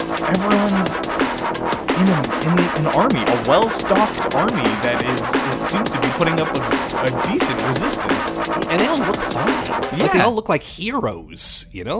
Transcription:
Already playing: wobble bass A1
0.00 cross-stick, closed hi-hat, cabasa
0.09 closed hi-hat
0.17 wobble bass A1, closed hi-hat
0.34 kick, closed hi-hat, cabasa
0.43 snare
0.52 snare, closed hi-hat
0.60 cabasa
0.68 wobble bass C2, closed hi-hat, cabasa
0.78 closed hi-hat
0.86 kick, closed hi-hat
0.95 cross-stick
1.03 wobble bass A1, kick, closed hi-hat, cabasa
1.12 snare
1.21 wobble bass E1, snare, closed hi-hat
1.29 snare, cabasa
1.38 closed hi-hat, cabasa
1.54 wobble bass E1, cross-stick, closed hi-hat
1.72 kick, snare, closed hi-hat, cabasa
1.89 wobble bass A1, snare, closed hi-hat
1.98 cabasa
2.06 snare, closed hi-hat, cabasa
2.15 closed hi-hat
2.24 wobble bass A1, kick, closed hi-hat
2.33 cross-stick, snare
2.41 kick, closed hi-hat, cabasa
2.58 wobble bass A1, snare, closed hi-hat
2.67 snare, cabasa
2.76 cross-stick, closed hi-hat, open hi-hat, cabasa
2.84 closed hi-hat
2.93 wobble bass A1, closed hi-hat
3.10 kick, closed hi-hat, cabasa
3.19 snare
3.28 snare, closed hi-hat
3.36 cabasa
3.45 wobble bass C2, closed hi-hat, cabasa
3.53 closed hi-hat
3.62 kick, closed hi-hat
3.71 cross-stick
3.79 wobble bass A1, kick, closed hi-hat, cabasa
3.88 snare
3.96 wobble bass E1, snare, closed hi-hat
4.05 snare, cabasa
4.14 closed hi-hat, cabasa
4.31 wobble bass B1, cross-stick, closed hi-hat
4.48 kick, snare, closed hi-hat, cabasa
4.65 wobble bass C2, snare, closed hi-hat
4.74 kick, cabasa
4.83 snare, closed hi-hat, cabasa
4.91 closed hi-hat
5.00 wobble bass A1, kick, closed hi-hat
5.09 cross-stick, snare
5.17 kick, closed hi-hat, cabasa
5.34 wobble bass A1, snare, closed hi-hat
5.43 snare, cabasa
5.52 cross-stick, closed hi-hat, open hi-hat, cabasa
5.60 closed hi-hat
5.69 wobble bass A1, closed hi-hat
5.86 kick, closed hi-hat, cabasa
5.94 snare
6.03 snare, closed hi-hat
6.12 cabasa
6.21 wobble bass C2, closed hi-hat, cabasa
6.29 closed hi-hat
6.38 kick, closed hi-hat
6.47 cross-stick
6.55 wobble bass A1, kick, closed hi-hat, cabasa
6.63 snare
6.72 wobble bass E1, snare, closed hi-hat
6.81 snare, cabasa
6.89 closed hi-hat, cabasa
7.07 wobble bass E1, cross-stick, closed hi-hat
7.24 kick, snare, closed hi-hat, cabasa
7.41 wobble bass A1, snare, closed hi-hat
7.50 cabasa
7.58 snare, closed hi-hat, cabasa
7.68 closed hi-hat
7.75 wobble bass A1, kick, closed hi-hat
7.84 cross-stick, snare
7.93 kick, closed hi-hat, cabasa
8.10 wobble bass A1, snare, closed hi-hat
8.19 snare, cabasa
8.27 cross-stick, closed hi-hat, open hi-hat, cabasa
8.36 closed hi-hat
8.44 wobble bass A1, closed hi-hat
8.62 kick, closed hi-hat, cabasa
8.70 snare
8.79 snare, closed hi-hat
8.88 cabasa
8.97 wobble bass C2, closed hi-hat, cabasa
9.06 closed hi-hat
9.14 kick, closed hi-hat
9.22 cross-stick, cabasa
9.31 wobble bass A1, kick, closed hi-hat, cabasa
9.39 snare
9.48 wobble bass E1, snare, closed hi-hat
9.57 snare, cabasa
9.65 closed hi-hat, cabasa
9.82 cross-stick, snare, closed hi-hat
9.92 snare
10.00 snare, closed hi-hat, cabasa
10.08 snare

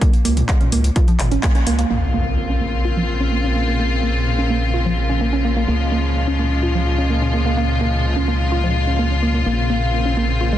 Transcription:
0.01 synth pluck A#3, kick, closed hi-hat
0.13 closed hi-hat
0.25 analog synth bass C#2, synth pluck A#3, open hi-hat
0.37 closed hi-hat, mid tom
0.49 kick, clap, closed hi-hat
0.61 synth pluck C#4, closed hi-hat, mid tom
0.72 analog synth bass C#2, synth pluck A#3, open hi-hat
0.84 closed hi-hat
0.96 synth pluck F4, kick, closed hi-hat
1.08 synth pluck F3, closed hi-hat
1.19 analog synth bass G#1, clap, mid tom, open hi-hat
1.31 synth pluck C#4, closed hi-hat
1.43 synth pluck A#3, kick, clap, closed hi-hat
1.55 synth pluck C#4, closed hi-hat
1.67 analog synth bass C#2, synth pluck A#3, open hi-hat
1.79 synth pluck A#3, closed hi-hat
1.90 analog synth bass A#1, synth drone A#2, string section C#3 A#3 C4 F4, synth pluck A#3, impact
2.14 synth pluck A#3
2.50 synth pluck C#4
2.61 synth pluck A#3
2.85 synth pluck F4
2.97 synth pluck F3
3.20 synth pluck C#4
3.32 synth pluck A#3
3.44 synth pluck C#4
3.56 synth pluck A#3
3.68 synth pluck A#3
3.79 synth pluck A#3
4.03 synth pluck A#3
4.39 synth pluck C#4
4.50 synth pluck A#3
4.74 synth pluck F4
4.86 synth pluck F3
5.09 synth pluck C#4
5.21 synth pluck A#3
5.33 synth pluck C#4
5.45 synth pluck A#3
5.57 synth pluck A#3
5.68 analog synth bass C#2, string section F3 G#3 F4, synth pluck A#3
5.92 synth pluck A#3
6.27 synth pluck C#4
6.39 synth pluck A#3
6.63 synth pluck F4
6.75 synth pluck F3
6.98 synth pluck C#4
7.10 synth pluck A#3
7.22 synth pluck C#4
7.34 synth pluck A#3
7.46 synth pluck A#3
7.57 synth pluck A#3
7.81 synth pluck A#3
8.16 synth pluck C#4
8.28 synth pluck A#3
8.52 synth pluck F4
8.64 synth pluck F3
8.87 synth pluck C#4
8.99 synth pluck A#3
9.11 synth pluck C#4
9.23 synth pluck A#3
9.34 synth pluck A#3
9.46 analog synth bass A#1, string section C#3 A#3 C4, synth pluck A#3
9.70 synth pluck A#3
10.05 synth pluck C#4
10.17 synth pluck A#3
10.41 synth pluck F4
10.53 synth pluck G#3

